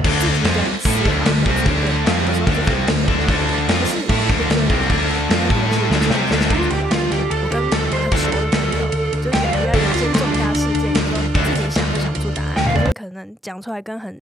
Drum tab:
CC |x-x-x-x-x-x-x-x-|x-x-x-x-x-x-x-x-|x-x-x-x-x-x-x-x-|x-x-x-x---------|
RD |----------------|----------------|----------------|----------------|
SD |----o-------o--o|----o-----o-o--o|----o-------o--o|----o---o-ooo-oo|
T1 |----------------|----------------|----------------|----------------|
T2 |----------------|----------------|----------------|----------------|
FT |----------------|----------------|----------------|----------------|
BD |o-------o-o---o-|o-------o-o---o-|o-------o-o---o-|o-----o---------|

CC |----------------|----------------|x---------------|----------------|
RD |x-x-x-x-x-x-x-x-|x-x-x-x-x-x-x-x-|--x-x-x-x-x-x-x-|x-x-x-x-x-x-----|
SD |----o-o-----o---|----o-------o---|----o-o-----o---|----o-------o---|
T1 |----------------|----------------|----------------|-------------o--|
T2 |----------------|----------------|----------------|--------------o-|
FT |----------------|----------------|----------------|---------------o|
BD |o---------------|o---------------|o---------------|o---------------|